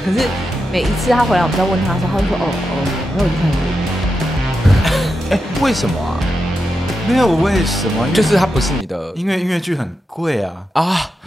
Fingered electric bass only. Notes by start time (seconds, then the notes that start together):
0.18 F1
0.51 C1
0.85 D#1
1.51 F#1
1.85 C1
2.01 C1
2.19 F1
2.85 C1
3.02 C1
3.19 D#1
3.53 F1
3.86 F#1
4.03 F1
4.20 D#1
4.36 C2
4.53 A#1
4.71 C1
4.87 D#1
5.04 D#1
5.54 G1
5.89 D#1
6.21 F1
6.89 A1
7.22 D#1
7.38 D#1
7.55 G1
8.23 D#1
8.39 D#1
8.56 F1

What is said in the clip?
可是每一次他回来，我们在问他的时候，他就说：“哦哦，我没有去看音乐剧。”哎，为什么啊？没有为什么？因为就是他不是你的，因为音乐剧很贵啊啊！